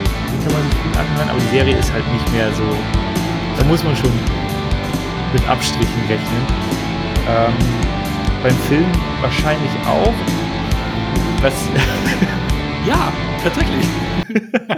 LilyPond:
<<
  \new Staff \with { instrumentName = "Tonewheel organ" } { \time 4/4 \key a \major \tempo 4 = 135 <cis' e' a' e''>2 <d' a' d''>4 <d' g' d''>4 | <a d' fis' d''>2 \tuplet 3/2 { <bes d' f' d''>8 <a cis' e' cis''>4~ } <a cis' e' cis''>4 | <a c' f' c''>4. <b d' g' d''>2~ <b d' g' d''>8 | <a d' fis' d''>2 <a cis' e' cis''>2 |
<a c' f' c''>4. <b d' g' d''>2~ <b d' g' d''>8 | <a d' fis' d''>2 <a cis' e' cis''>2 | <a c' f' c''>4. <b d' g' d''>2~ <b d' g' d''>8 | \tuplet 3/2 { <bes dis' g' dis''>8 <a d' fis' d''>4~ } <a d' fis' d''>4 <a cis' e' cis''>2 | }
  \new Staff \with { instrumentName = "Distorted electric guitar" } { \time 4/4 \key a \major <a, e a>8 <a, e>8 <d a d'>8 <a, e a>8 <d a d'>4 <g d' g'>4 | <d a d' fis'>2 <a, e a cis' e'>2 | <a, f a c' f'>4. <g, d g b d' g'>2~ <g, d g b d' g'>8 | <d a d' fis'>2 <a, e a cis' e'>2 |
<a, f a c' f'>4. <g, d g b d' g'>2~ <g, d g b d' g'>8 | <d a d' fis'>2 <a, e a cis' e'>2 | <a, f a c' f'>4. <g, d g b d' g'>2~ <g, d g b d' g'>8 | <d a d' fis'>2 <a, e a cis' e'>2 | }
  \new Staff \with { instrumentName = "Overdriven electric guitar" } { \time 4/4 \key a \major <a, e a>8 <a, e>8 <d a d'>8 <a, e a>8 <d a d'>4 <g d' g'>4 | d8 d8 a8 d'8 a,8 a8 cis'8 a8 | a,8 f8 a8 g,8 g8 b8 d'8 b8 | d8 d8 a8 d'8 a,8 a8 cis'8 a8 |
a,8 f8 a8 g,8 g8 b8 d'8 b8 | d8 d8 a8 d'8 a,8 a8 cis'8 a8 | a,8 f8 a8 g,8 g8 b8 d'8 b8 | d8 d8 a8 d'8 a,8 a8 cis'8 a8 | }
  \new Staff \with { instrumentName = "Fingered electric bass" } { \clef bass \time 4/4 \key a \major a,,8 a,,8 d,8 a,,8 d,4 g,4 | d,8 d,8 d,8 gis,,8 a,,8 fis,8 a,,8 fis,,8 | a,,8 a,,8 f,,8 g,,8 d,8 g,,8 g,,8 b,,8 | d,8 d,8 d,8 a,8 a,,8 fis,8 a,,8 fis,,8 |
a,,8 a,,8 a,,8 g,,8 d,8 g,,8 g,,8 b,,8 | d,8 d,8 d,8 a,8 a,,8 fis,8 a,,8 fis,,8 | a,,8 a,,8 a,,8 g,,8 d,8 g,,8 g,,8 b,,8 | d,8 d,8 d,8 gis,,8 a,,8 fis,8 a,,8 fis,,8 | }
  \new DrumStaff \with { instrumentName = "Drums" } \drummode { \time 4/4 <hh bd>8 hh16 sn16 <hh sn>8 <hh bd>8 <hh bd>8 hh8 sn8 toml16 tomfh16 | <hh bd>4 <hh bd sn>4 hh8 bd8 <hh sn>4 | <hh bd>4 <hh bd sn>8 bd8 hh8 bd16 sn16 <hh sn>4 | <hh bd>4 <hh bd sn>4 hh8 bd16 sn16 <hh sn>4 |
<hh bd>4 <hh bd sn>8 bd8 hh8 bd8 <hh sn>4 | <hh bd>4 <hh bd sn>4 hh8 bd8 <hh sn>4 | <hh bd>4 <hh bd sn>8 bd8 hh8 bd16 sn16 <hh sn>4 | <hh bd>4 <hh bd sn>4 hh8 bd8 <hh sn>4 | }
>>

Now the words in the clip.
Den kann man sich gut anhören, aber die Serie ist halt nicht mehr so, da muss man schon mit Abstrichen rechnen. Ähm, beim Film wahrscheinlich auch. Was Ja, tatsächlich.